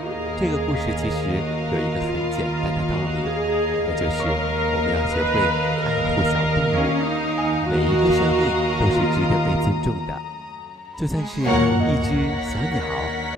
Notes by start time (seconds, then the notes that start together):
Already playing: D#4 C#6
0.09 D#2 G#4 A#4 D#5 F5
0.74 A#4 B6
1.36 F#4
2.00 F4
2.94 F#4
3.26 G#4
3.88 D#2 A#4 D#5 F5 D#6 F6
4.20 C#5 C#6
5.15 B4
5.78 A#4
5.99 E6
6.73 C#4 F5
7.04 D#4
7.38 G#5
7.67 D#2 F#4 A#4 D#5 F5 A#5 D#6
8.93 F4 A#5
9.57 reverse cymbal
11.13 G#3 G#4
11.45 D#2 A#2 F#3 A#3 A#4 C#5 F#5 A#6, sub drop
11.80 D#4 D#5
12.11 B6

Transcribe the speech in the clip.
这个故事其实有一个很简单的道理，那就是我们要学会。爱护小动物，每一个生命都是值得被尊重的。就算是一只小鸟，